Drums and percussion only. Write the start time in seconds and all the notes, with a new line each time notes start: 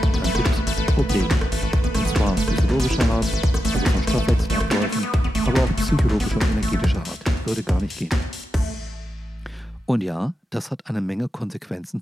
0.03 kick, closed hi-hat
0.14 cross-stick, closed hi-hat
0.24 open hi-hat
0.35 cross-stick, closed hi-hat
0.46 kick, snare, closed hi-hat
0.56 closed hi-hat
0.67 cross-stick, open hi-hat
0.78 closed hi-hat
0.88 kick, cross-stick, closed hi-hat
0.99 closed hi-hat
1.09 open hi-hat
1.20 cross-stick, closed hi-hat
1.31 kick, snare, closed hi-hat
1.41 cross-stick, closed hi-hat
1.52 open hi-hat
1.63 closed hi-hat
1.73 kick, cross-stick, closed hi-hat
1.84 closed hi-hat
1.95 cross-stick, open hi-hat
2.05 closed hi-hat
2.16 kick, snare, closed hi-hat
2.26 cross-stick, closed hi-hat
2.37 open hi-hat
2.48 cross-stick, closed hi-hat
2.58 kick, closed hi-hat
2.69 snare, closed hi-hat
2.80 cross-stick, open hi-hat
2.90 closed hi-hat
3.01 kick, cross-stick, snare, closed hi-hat
3.12 closed hi-hat
3.22 open hi-hat
3.33 closed hi-hat
3.43 kick, closed hi-hat
3.54 cross-stick, closed hi-hat
3.65 open hi-hat
3.75 closed hi-hat
3.86 kick, cross-stick, snare, closed hi-hat
3.97 closed hi-hat
4.07 cross-stick, open hi-hat
4.18 closed hi-hat
4.29 kick, closed hi-hat
4.39 cross-stick, closed hi-hat
4.50 open hi-hat
4.61 cross-stick, closed hi-hat
4.71 snare, closed hi-hat
4.82 closed hi-hat
4.92 cross-stick, open hi-hat
5.03 closed hi-hat
5.14 kick, closed hi-hat
5.24 closed hi-hat
5.35 open hi-hat
5.46 closed hi-hat
5.56 kick, snare, closed hi-hat
5.67 closed hi-hat
5.78 open hi-hat
5.88 closed hi-hat
5.99 kick, closed hi-hat
6.09 snare, closed hi-hat
6.20 open hi-hat
6.31 closed hi-hat
6.41 kick, snare, closed hi-hat
6.52 closed hi-hat
6.63 open hi-hat
6.73 closed hi-hat
6.84 kick, closed hi-hat
6.95 closed hi-hat
7.05 open hi-hat
7.16 closed hi-hat
7.26 kick, snare, closed hi-hat
7.37 closed hi-hat
7.48 open hi-hat
7.58 closed hi-hat
7.69 kick, closed hi-hat
7.80 closed hi-hat
7.90 open hi-hat
8.01 closed hi-hat
8.12 kick, snare, closed hi-hat
8.22 closed hi-hat
8.33 open hi-hat
8.44 closed hi-hat
8.54 kick, crash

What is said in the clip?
Dann gibt es Probleme. Und zwar physiologischer Art, also von Stoffwechselabläufen, aber auch psychologischer und energetischer Art. Würde gar nicht gehen. Und ja, das hat eine Menge Konsequenzen,